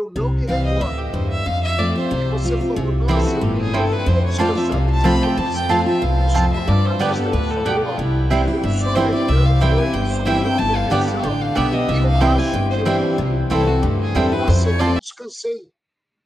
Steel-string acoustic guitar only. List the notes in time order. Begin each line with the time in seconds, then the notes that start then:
0.16 C3
0.48 E3 G3 C4 E4
0.81 A2
1.14 G2
1.46 F2
1.78 F3 A3 C4 F4
1.96 C4 F4
2.11 C3
2.43 F3 A3 C4 F4
2.61 C4 F4
2.76 C3
3.08 E3 G3 C4 E4
3.25 C4 E4
3.41 A2
3.74 G2
4.06 F2
4.38 F3 A3 C4 F4
4.55 C4 F4
4.72 C3
5.04 F3 A3 C4 F4
5.37 F2
5.69 F3 A3 C4 F4
5.86 C4 F4
6.02 E2
6.35 F2
6.68 G2
6.99 D3 G3 B3 G4
7.17 B3 G4
7.33 A2
7.66 B2
7.99 C3
8.31 E3 G3 C4 E4
8.48 C4 E4
8.63 G2
8.96 E3 G3 C4 E4
9.12 C4 E4
9.28 C3
9.60 E3 G3 C4 E4
9.78 C4 E4
9.93 G2
10.25 E3 G3 C4 E4
10.43 C4 E4
10.58 G2
10.90 D3 G3 B3 G4
11.07 B3 G4
11.23 D3
11.56 D3 G3 B3 G4
11.73 B3 G4
11.89 C3
12.20 E3 G3 C4 E4
12.38 C4 E4
12.54 G2
12.86 E3 G3 C4 E4
13.18 C3
13.50 E3 G3 C4 E4
13.67 C4 E4
13.83 G2
14.15 E3 G3 C4 E4
14.32 C4 E4
14.48 F2
14.79 F3 A3 C4 F4